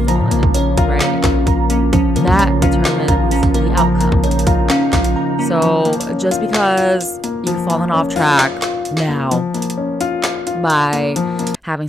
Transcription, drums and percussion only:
0.08 closed hi-hat
0.31 closed hi-hat
0.43 kick
0.54 closed hi-hat
0.77 kick, closed hi-hat
1.00 snare, clap, closed hi-hat
1.24 kick, snare, clap, closed hi-hat
1.47 kick, closed hi-hat
1.70 closed hi-hat
1.93 kick, closed hi-hat
2.16 closed hi-hat
2.27 kick
2.39 closed hi-hat
2.62 kick, closed hi-hat
2.85 snare, clap, closed hi-hat
3.08 kick, closed hi-hat
3.31 closed hi-hat
3.43 kick, closed hi-hat
3.54 closed hi-hat
3.77 closed hi-hat
4.01 closed hi-hat
4.12 kick
4.24 closed hi-hat
4.31 closed hi-hat
4.39 closed hi-hat
4.47 kick, closed hi-hat
4.70 snare, clap, closed hi-hat
4.93 kick, snare, clap, closed hi-hat
5.04 closed hi-hat
5.62 closed hi-hat
5.85 closed hi-hat
5.93 closed hi-hat
6.01 closed hi-hat
6.31 closed hi-hat
6.54 snare, clap, closed hi-hat
6.77 closed hi-hat
7.01 closed hi-hat
7.24 closed hi-hat
7.47 closed hi-hat
7.70 closed hi-hat
8.16 open hi-hat
8.39 snare, clap, closed hi-hat
8.62 snare, clap, closed hi-hat
8.85 closed hi-hat
8.97 snare
9.31 closed hi-hat
9.54 closed hi-hat
9.62 closed hi-hat
9.70 closed hi-hat
10.01 closed hi-hat
10.24 snare, clap, closed hi-hat
10.47 closed hi-hat
10.70 closed hi-hat
10.93 closed hi-hat
11.16 closed hi-hat
11.39 closed hi-hat
11.47 closed hi-hat

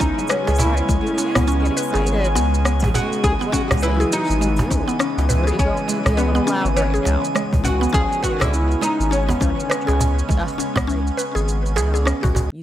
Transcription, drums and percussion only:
0.00 kick, cajon slap, shaker
0.19 shaker
0.30 cross-stick, shaker
0.47 cajon slap, shaker
0.59 cajon bass, shaker
0.77 shaker
0.89 kick, shaker
1.06 shaker
1.18 shaker
1.35 cajon bass, cross-stick, shaker
1.48 shaker
1.65 shaker
1.77 shaker
1.95 shaker
2.07 shaker
2.24 shaker
2.35 cajon slap, shaker
2.54 shaker
2.65 cross-stick, shaker
2.82 kick, cajon bass, shaker
2.94 cajon bass, shaker
3.13 shaker
3.24 kick, shaker
3.42 shaker
3.53 kick, cajon slap, shaker
3.71 cajon bass, cross-stick, shaker
3.83 shaker
4.01 shaker
4.12 cajon slap, shaker
4.30 shaker
4.42 shaker
4.59 cajon bass, cajon slap, shaker
4.71 kick, cajon slap, shaker
4.89 shaker
5.00 cross-stick, shaker
5.18 cajon slap, shaker
5.30 cajon bass, shaker
5.48 shaker
5.59 kick, shaker
5.77 shaker
5.89 shaker
6.06 cajon bass, cross-stick, shaker
6.18 shaker
6.36 shaker
6.48 shaker
6.65 shaker
6.77 shaker
6.95 shaker
7.05 cajon slap, shaker
7.24 shaker
7.36 cross-stick, shaker
7.53 kick, cajon bass, shaker
7.65 cajon bass, shaker
7.83 shaker
7.94 kick, shaker
8.12 shaker
8.23 kick, cajon slap, shaker
8.41 cajon bass, cross-stick, shaker
8.54 shaker
8.71 shaker
8.82 cajon slap, shaker
9.01 shaker
9.13 shaker
9.29 cajon bass, cajon slap, shaker
9.41 kick, cajon slap, shaker
9.60 shaker
9.71 cross-stick, shaker
9.88 cajon slap, shaker
10.00 cajon bass, shaker
10.19 shaker
10.29 kick, shaker
10.48 shaker
10.59 cajon slap, shaker
10.76 cajon bass, kick, cross-stick, shaker
10.89 shaker
11.07 shaker
11.19 shaker
11.36 shaker
11.48 shaker
11.66 shaker
11.77 cajon slap, shaker
11.95 shaker
12.07 cross-stick, shaker
12.24 cajon bass, kick, shaker
12.36 cajon bass, shaker

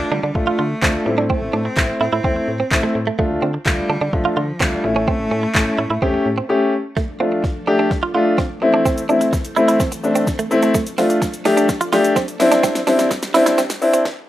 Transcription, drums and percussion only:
0.35 kick
0.82 kick, snare, clap
1.30 kick
1.77 kick, snare, clap
2.24 kick
2.71 kick, snare, clap
3.19 kick
3.66 kick, snare, clap
4.13 kick
4.60 kick, snare, clap
5.08 kick
5.54 kick, snare, clap
6.02 kick
6.97 kick, snare
7.44 kick, snare
7.91 kick, snare
8.38 kick, snare
8.86 kick, snare, shaker
8.98 closed hi-hat, shaker
9.09 shaker
9.21 closed hi-hat, shaker
9.33 kick, snare, shaker
9.45 closed hi-hat, shaker
9.56 shaker
9.69 closed hi-hat, shaker
9.80 kick, snare, shaker
9.92 closed hi-hat, shaker
10.04 shaker
10.15 closed hi-hat, shaker
10.27 kick, snare, shaker
10.39 closed hi-hat, shaker
10.51 shaker
10.63 closed hi-hat, shaker
10.74 kick, snare, shaker
10.87 closed hi-hat, shaker
10.98 snare, open hi-hat, shaker
11.10 closed hi-hat, shaker
11.22 kick, snare, shaker
11.34 closed hi-hat, shaker
11.45 snare, open hi-hat, shaker
11.57 closed hi-hat, shaker
11.69 kick, snare, shaker
11.81 closed hi-hat, shaker
11.93 snare, open hi-hat, shaker
12.04 closed hi-hat, shaker
12.16 kick, snare, shaker
12.28 closed hi-hat, shaker
12.40 snare, open hi-hat, shaker
12.52 snare, closed hi-hat, shaker
12.64 kick, snare, shaker
12.75 snare, closed hi-hat, shaker
12.87 snare, open hi-hat, shaker
12.99 snare, closed hi-hat, shaker
13.11 kick, snare, shaker
13.23 snare, closed hi-hat, shaker
13.34 snare, open hi-hat, shaker
13.46 snare, closed hi-hat, shaker
13.58 snare, shaker
13.70 snare, closed hi-hat, shaker
13.82 open hi-hat, shaker
13.94 closed hi-hat, shaker
14.05 kick, snare

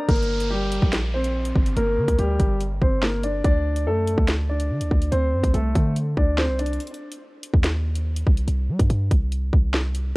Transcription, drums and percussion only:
0.09 kick, closed hi-hat
0.16 closed hi-hat
0.23 closed hi-hat
0.40 closed hi-hat
0.72 closed hi-hat
0.82 kick
0.93 snare, closed hi-hat
1.24 closed hi-hat
1.45 closed hi-hat
1.56 kick
1.66 closed hi-hat
1.77 closed hi-hat
2.08 kick, closed hi-hat
2.19 closed hi-hat
2.40 kick, closed hi-hat
2.61 closed hi-hat
2.82 kick
3.03 snare
3.23 closed hi-hat
3.44 kick, closed hi-hat
3.76 closed hi-hat
4.08 closed hi-hat
4.18 kick
4.28 snare, closed hi-hat
4.60 closed hi-hat
4.81 closed hi-hat
4.91 kick
5.02 closed hi-hat
5.12 closed hi-hat
5.44 kick, closed hi-hat
5.54 closed hi-hat
5.75 kick, closed hi-hat
5.96 closed hi-hat
6.17 kick
6.38 snare
6.59 closed hi-hat, open hi-hat
6.66 closed hi-hat
6.73 closed hi-hat
6.80 closed hi-hat
6.87 closed hi-hat
6.94 closed hi-hat
7.12 closed hi-hat
7.43 closed hi-hat
7.54 kick
7.64 snare, closed hi-hat
7.96 closed hi-hat
8.17 closed hi-hat
8.27 kick
8.37 closed hi-hat
8.48 closed hi-hat
8.79 kick, closed hi-hat
8.90 closed hi-hat
9.11 kick, closed hi-hat
9.32 closed hi-hat
9.53 kick
9.74 snare
9.95 closed hi-hat

